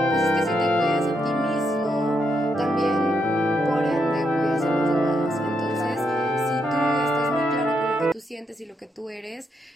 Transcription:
Already playing: bass trombone C3, trombone E3, flugelhorn C5, trumpet G5
0.11 bass trombone G2, flugelhorn A#4
0.46 bass trombone A2, trombone F3, flugelhorn A4, trumpet F5
0.81 bass trombone D3, flugelhorn G4
1.15 bass trombone D3, trombone A3, flugelhorn F4, trumpet D5
1.85 bass trombone D3, flugelhorn A4, trumpet E5
2.20 trumpet F5
2.54 bass trombone G2, trombone E3, flugelhorn G4, trumpet G5
2.89 trombone F3
3.23 bass trombone A2, trombone E3, flugelhorn E4
3.57 bass trombone D3
3.91 trombone C#3, bass trombone E3, trumpet A5
4.25 trumpet G5
4.60 bass trombone D3, trombone F3, flugelhorn D4, trumpet F5
4.94 trumpet E5
5.28 bass trombone A2, flugelhorn C4, trumpet A5
5.96 bass trombone B2, flugelhorn A4, trumpet G5
6.30 bass trombone C3
6.63 bass trombone D3, flugelhorn D4, trumpet F5
7.32 flugelhorn E4, trumpet E5
7.65 flugelhorn A4
8.00 bass trombone E3, flugelhorn B4, trumpet E5

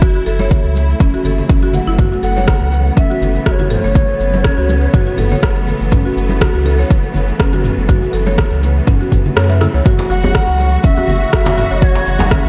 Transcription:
Already playing: sub bass F#1, string section C#3 E3 F#3 A3 E4
0.02 marimba F#4, kick, muted conga, high conga, cabasa
0.15 marimba F#4, cabasa
0.26 sub bass F#1, marimba A4, cabasa
0.39 marimba C#5, muted conga, high conga, cabasa
0.51 kick, low conga, cabasa
0.65 sub bass C#2, cabasa
0.75 muted conga, high conga, cabasa
0.90 cabasa
1.00 sub bass E1, marimba C#4, kick, high conga, cabasa
1.14 marimba F#4, muted conga, cabasa
1.25 sub bass F#1, marimba A4, low conga, cabasa
1.38 low conga, cabasa
1.49 sub bass F#1, marimba C#4, kick, cabasa
1.62 marimba F#4, muted conga, cabasa
1.73 marimba F#5, low conga, cabasa
1.87 sub bass F#1, marimba E4, cabasa
1.98 string section B3, marimba F#4, kick, mid tom, muted conga, cabasa
2.12 marimba F#4, cabasa
2.23 sub bass F#1, marimba A4, bansuri F#5, cabasa
2.37 marimba C#5, muted conga, high conga, cabasa
2.47 kick, cross-stick, low conga, cabasa
2.61 sub bass C#2, cabasa
2.72 muted conga, high conga, cabasa
2.87 cabasa
2.97 sub bass F#1, marimba C#4, bansuri E5, kick, cabasa
3.10 marimba F#4, muted conga, cabasa
3.21 sub bass F#1, low conga, cabasa
3.36 cabasa
3.46 sub bass F#1, marimba F#4, bansuri E5, kick, cross-stick, cabasa
3.51 bansuri C#5
3.59 marimba F#4, muted conga, low conga, cabasa
3.70 marimba A4, bansuri C#5, mid tom, cabasa
3.84 sub bass F#1, marimba C#5, cabasa
3.95 kick, muted conga, high conga, cabasa
4.09 cabasa
4.20 sub bass F#1, cabasa
4.34 muted conga, high conga, cabasa
4.44 marimba C#4, kick, cross-stick, low conga, cabasa
4.58 sub bass C#2, marimba F#4, cabasa
4.69 muted conga, high conga, cabasa
4.83 cabasa
4.94 sub bass F#1, marimba F#4, kick, mid tom, high conga, cabasa
5.07 marimba F#4, muted conga, cabasa
5.17 sub bass F#1, marimba A4, mid tom, low conga, cabasa
5.32 marimba C#5, low conga, cabasa
5.43 sub bass F#1, kick, cross-stick, cabasa
5.56 muted conga, cabasa
5.67 low conga, cabasa
5.81 sub bass F#1, cabasa
5.91 marimba C#4, kick, mid tom, muted conga, cabasa
6.05 marimba F#4, cabasa
6.17 sub bass F#1, cabasa
6.29 muted conga, high conga, cabasa
6.41 marimba F#4, kick, cross-stick, low conga, cabasa
6.55 sub bass C#2, marimba F#4, cabasa
6.66 marimba A4, muted conga, high conga, cabasa
6.79 marimba C#5, cabasa
6.90 sub bass F#1, kick, cabasa
7.03 muted conga, cabasa
7.14 sub bass F#1, low conga, cabasa
7.29 cabasa
7.40 sub bass F#1, marimba C#4, kick, cross-stick, cabasa
7.53 marimba F#4, muted conga, low conga, cabasa
7.64 mid tom, cabasa
7.78 sub bass F#1, cabasa
7.89 marimba F#4, kick, mid tom, muted conga, high conga, cabasa
8.02 marimba F#4, cabasa
8.13 sub bass F#1, marimba A4, cabasa
8.27 marimba C#5, muted conga, high conga, cabasa
8.38 kick, cross-stick, low conga, cabasa
8.51 sub bass C#2, cabasa
8.63 muted conga, high conga, cabasa
8.77 cabasa
8.87 sub bass F#1, marimba C#4, kick, mid tom, high conga, cabasa
9.01 marimba F#4, muted conga, cabasa
9.12 sub bass F#1, kick, mid tom, low conga, cabasa
9.26 low conga, cabasa
9.36 sub bass F#2, marimba C#5, cross-stick, cabasa
9.50 marimba E5, muted conga, cabasa
9.61 marimba E4, cross-stick, low conga, cabasa
9.74 sub bass C#2, marimba C#5, high conga, cabasa
9.85 marimba F#4, string section F#4, kick, mid tom, muted conga, cabasa
9.99 marimba F#4, djembe slap, cabasa
10.10 sub bass F#1, marimba F#4, bansuri F#5, cabasa
10.23 marimba C#5, muted conga, high conga, djembe tone, cabasa
10.35 kick, cross-stick, low conga, cabasa
10.48 sub bass C#2, cabasa
10.59 muted conga, high conga, cabasa
10.73 cabasa
10.84 sub bass F#1, marimba C#4, bansuri E5, kick, cabasa
10.97 marimba F#4, muted conga, djembe tone, cabasa
11.07 sub bass F#1, djembe tone, low conga, cabasa
11.22 cabasa
11.33 sub bass F#1, marimba F#4, bansuri E5, kick, cross-stick, cabasa
11.46 marimba F#4, djembe slap, muted conga, djembe tone, low conga, cabasa
11.58 marimba F#4, mid tom, cabasa
11.71 sub bass F#1, marimba C#5, cabasa
11.81 bansuri C#5, kick, muted conga, high conga, cabasa
11.95 djembe slap, cabasa
12.07 sub bass F#1, cabasa
12.19 bansuri F#5, muted conga, djembe slap, djembe tone, high conga, cabasa
12.25 bansuri E5
12.31 marimba C#4, kick, cross-stick, low conga, cabasa
12.45 sub bass C#2, marimba F#4, cabasa

